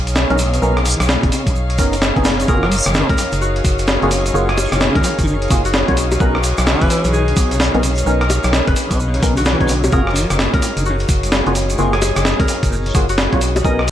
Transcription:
Already playing: B1 D#4 G#4 C#5 F5
0.07 closed hi-hat, shaker
0.15 snare, shaker
0.30 B1 B3 C#4 D#4 A#4, closed hi-hat
0.38 open hi-hat, shaker
0.54 closed hi-hat, shaker
0.62 B1 B3 C#4 D#4 A#4, shaker
0.77 cross-stick, closed hi-hat
0.86 open hi-hat, shaker
1.00 B1, cross-stick, closed hi-hat, shaker
1.09 snare, shaker
1.23 F#1, kick, closed hi-hat
1.32 open hi-hat, shaker
1.47 B1, kick, closed hi-hat, shaker
1.55 shaker
1.70 closed hi-hat
1.78 F#1 B3 C#4 D#4 A#4, kick, open hi-hat, shaker
1.93 open hi-hat, shaker
2.02 snare, shaker
2.16 F#1 B3 C#4 D#4 G#4, kick, closed hi-hat
2.25 snare, open hi-hat, shaker
2.40 closed hi-hat, shaker
2.48 F#1 A#3 F4 F#4 G#4 A#4, kick, shaker
2.63 cross-stick
2.72 open hi-hat, shaker
2.86 F#1, cross-stick, closed hi-hat, shaker
2.94 snare, shaker
3.09 C#2 A#4, kick, closed hi-hat
3.18 open hi-hat, shaker
3.32 F#1, closed hi-hat, shaker
3.41 F#4, shaker
3.56 closed hi-hat
3.65 F#1, kick, open hi-hat, shaker
3.79 closed hi-hat, shaker
3.87 snare, shaker
4.02 F#1 A#3 F4 F#4 G#4, closed hi-hat
4.11 open hi-hat, shaker
4.26 closed hi-hat, shaker
4.34 F#1 A#3 F4 F#4 G#4, shaker
4.49 G#4, cross-stick, closed hi-hat
4.58 open hi-hat, high bongo, shaker
4.72 F#1, cross-stick, closed hi-hat, shaker
4.80 snare, shaker
4.95 C#2 A#4, kick, closed hi-hat
5.04 open hi-hat, shaker
5.19 F#1, kick, closed hi-hat, shaker
5.27 shaker
5.42 closed hi-hat
5.50 F#1 A#3 F4 F#4 G#4, kick, open hi-hat, shaker
5.65 F#4, open hi-hat, shaker
5.74 snare, shaker
5.88 B1 A#3 F4 F#4 C#5, kick, closed hi-hat
5.97 open hi-hat, shaker
6.12 closed hi-hat, high bongo, shaker
6.20 B1 B3 C#4 D#4 A#4 B4, kick, shaker
6.35 cross-stick
6.44 open hi-hat, shaker
6.58 B1, cross-stick, closed hi-hat, shaker
6.67 snare, shaker
6.81 F#1 B4, kick, closed hi-hat
6.90 open hi-hat, shaker
7.04 B1, closed hi-hat, shaker
7.13 G#4, shaker
7.28 closed hi-hat
7.37 B1, kick, open hi-hat, shaker
7.51 closed hi-hat, shaker
7.60 snare, shaker
7.74 B1 B3 C#4 D#4 A#4, closed hi-hat
7.83 open hi-hat, shaker
7.98 closed hi-hat, shaker
8.06 B1 B3 C#4 D#4 A#4, shaker
8.21 A#4, cross-stick, closed hi-hat
8.30 open hi-hat, high bongo, shaker
8.44 B1, cross-stick, closed hi-hat, shaker
8.53 snare, shaker
8.67 F#1 B4, kick, closed hi-hat
8.76 open hi-hat, shaker
8.91 B1, kick, closed hi-hat, shaker
9.00 shaker
9.14 closed hi-hat
9.23 B1 B3 C#4 D#4 A#4, kick, open hi-hat, shaker
9.37 F#4, open hi-hat, shaker
9.45 snare, shaker
9.60 B1 B3 C#4 D#4 C#5, kick, closed hi-hat
9.69 open hi-hat, shaker
9.84 closed hi-hat, high bongo, shaker
9.92 F#1 A#3 F4 F#4 G#4 A#4, kick, shaker
10.07 cross-stick
10.16 open hi-hat, shaker
10.30 F#1, cross-stick, closed hi-hat, shaker
10.39 snare, shaker
10.53 C#2 A#4, kick, closed hi-hat
10.62 open hi-hat, shaker
10.77 F#1, closed hi-hat, shaker
10.85 F#4, shaker
11.00 closed hi-hat
11.09 F#1, kick, open hi-hat, shaker
11.23 closed hi-hat, shaker
11.32 snare, shaker
11.47 F#1 A#3 F4 F#4 G#4, closed hi-hat
11.55 open hi-hat, shaker
11.70 closed hi-hat, shaker
11.78 F#1 A#3 F4 F#4 G#4, shaker
11.93 G#4, cross-stick, closed hi-hat
12.02 open hi-hat, high bongo, shaker
12.16 F#1, cross-stick, closed hi-hat, shaker
12.25 snare, shaker
12.39 C#2 A#4, kick, closed hi-hat
12.48 open hi-hat, shaker
12.63 F#1, kick, closed hi-hat, shaker
12.72 shaker
12.86 closed hi-hat
12.95 F#1 A#3 F4 F#4 G#4, kick, open hi-hat, shaker
13.09 F#4, open hi-hat, shaker
13.18 snare, shaker
13.33 B1 A#3 F4 F#4 C#5, kick, closed hi-hat
13.41 open hi-hat, shaker
13.56 F#5, closed hi-hat, high bongo, shaker
13.64 B1 B3 C#4 D#4 A#4 D#5, kick, shaker
13.79 cross-stick

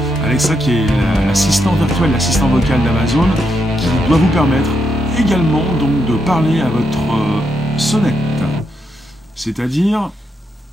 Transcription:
Already playing: D2 D3 A3 E4
0.16 ride
0.42 snare, ride
0.88 C2 C3, kick, ride
1.01 A1 A2, kick
1.15 G1 G2, kick, ride
1.62 ride
1.88 F1 F2, snare, ride
2.35 G1 G2, kick, ride
2.62 D1 D2, kick, ride
3.08 A1 A2, ride
3.22 G1 G2, kick
3.35 A1 A2, snare, ride
3.82 F1 F2, snare
3.97 floor tom
4.08 D1 D2 A2 D3 A3 E4, floor tom
4.12 snare

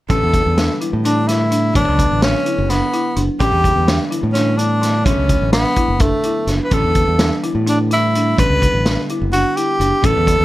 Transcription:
0.09 A1 D3 E3 G3 B3 C#4 A4, kick, closed hi-hat
0.24 E2
0.34 kick, closed hi-hat
0.46 E2
0.58 D4, snare, closed hi-hat
0.81 E4, closed hi-hat
0.93 A2
1.05 D4, closed hi-hat
1.28 E4, snare, closed hi-hat
1.51 D4, closed hi-hat
1.73 A1 D3 F#3 A3 B3 D4 C#5, kick, closed hi-hat
1.88 C#2
1.99 kick, closed hi-hat
2.12 A1
2.22 C#4 D4, snare, closed hi-hat
2.46 E4, closed hi-hat
2.58 F#1
2.70 B3 D4, snare, closed hi-hat
2.93 E4, closed hi-hat
3.16 F#1 D4, closed hi-hat
3.39 A1 D3 E3 G3 B3 C#4 G4, kick, closed hi-hat
3.52 E2
3.64 kick, closed hi-hat
3.76 E2
3.87 D4, snare, closed hi-hat
4.11 E4, closed hi-hat
4.23 A2
4.33 C#4 D4, snare, closed hi-hat
4.58 D4 E4, closed hi-hat
4.82 D4, snare, closed hi-hat
5.05 A1 D3 F#3 A3 B3 C#4, kick, closed hi-hat
5.17 C#2
5.29 kick, closed hi-hat
5.42 A1
5.53 B3 D4, snare, closed hi-hat
5.76 E4, kick, closed hi-hat
5.88 F#1
5.99 A3 D4, kick, closed hi-hat
6.23 E4, closed hi-hat
6.47 F#1 D4, snare, closed hi-hat
6.64 B4
6.70 A1 D3 E3 G3 B3 C#4 A4, kick, closed hi-hat
6.84 E2
6.95 kick, closed hi-hat
7.08 E2
7.19 D4, snare, closed hi-hat
7.43 E4, closed hi-hat
7.55 A2
7.67 D4, closed hi-hat
7.91 E4, closed hi-hat
8.15 D4, closed hi-hat
8.37 A1 D3 G3 A3 B3 C#4 B4, kick, closed hi-hat
8.49 C#2
8.62 kick, closed hi-hat
8.73 A1
8.86 D4, snare, closed hi-hat
9.09 E4, closed hi-hat
9.22 F#1
9.33 D4 F#4, closed hi-hat
9.56 E4 G4, closed hi-hat
9.80 F#1 D4, closed hi-hat
10.02 A1 D3 E3 G3 B3 C#4, kick, closed hi-hat
10.06 A4
10.17 E2
10.27 kick, closed hi-hat
10.40 E2

